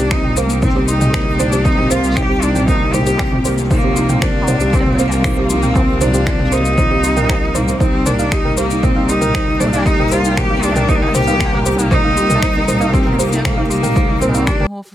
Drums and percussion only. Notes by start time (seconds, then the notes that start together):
0.11 finger snap, kick, shaker
0.24 mid tom
0.37 shaker
0.50 shaker
0.62 kick, mid tom, shaker
0.88 shaker
1.01 mid tom, shaker
1.14 finger snap, kick, shaker
1.40 mid tom, shaker
1.52 shaker
1.65 kick, shaker
1.78 mid tom
1.91 shaker
2.04 shaker
2.17 finger snap, kick, mid tom, shaker
2.42 shaker
2.55 mid tom, shaker
2.68 kick, shaker
2.94 mid tom, shaker
3.06 shaker
3.19 finger snap, kick, shaker
3.32 mid tom
3.45 shaker
3.58 shaker
3.71 kick, mid tom, shaker
3.96 shaker
4.09 mid tom, shaker
4.22 finger snap, kick, shaker
4.48 mid tom, shaker
4.60 shaker
4.73 kick, shaker
4.86 mid tom
4.99 shaker
5.12 shaker
5.24 finger snap, kick, mid tom, shaker
5.50 shaker
5.63 mid tom, shaker
5.76 kick, shaker
6.01 mid tom, shaker
6.14 shaker
6.27 finger snap, kick, shaker
6.39 mid tom
6.52 shaker
6.65 shaker
6.78 kick, mid tom, shaker
7.04 shaker
7.17 mid tom, shaker
7.29 finger snap, kick, shaker
7.55 mid tom, shaker
7.68 shaker
7.80 kick, shaker
8.06 mid tom, shaker
8.19 shaker
8.32 finger snap, kick, shaker
8.45 mid tom
8.57 shaker
8.70 shaker
8.83 kick, mid tom, shaker
9.09 shaker
9.22 mid tom, shaker
9.34 finger snap, kick, shaker
9.61 mid tom, shaker
9.73 shaker
9.86 kick, shaker
9.99 mid tom
10.12 shaker
10.25 shaker
10.37 finger snap, kick, mid tom, shaker
10.63 shaker
10.76 mid tom, shaker
10.89 kick, shaker
11.15 mid tom, shaker
11.27 shaker
11.40 finger snap, kick, shaker
11.53 mid tom
11.66 shaker
11.79 shaker
11.91 kick, mid tom, shaker
12.17 shaker
12.30 mid tom, shaker
12.42 finger snap, kick, shaker
12.68 mid tom, shaker
12.81 shaker
12.94 kick, shaker
13.07 mid tom
13.19 shaker
13.32 shaker
13.45 finger snap, kick, mid tom, shaker
13.71 shaker
13.84 mid tom, shaker
13.96 kick, shaker
14.22 mid tom, shaker
14.34 shaker
14.47 finger snap, kick, shaker
14.60 mid tom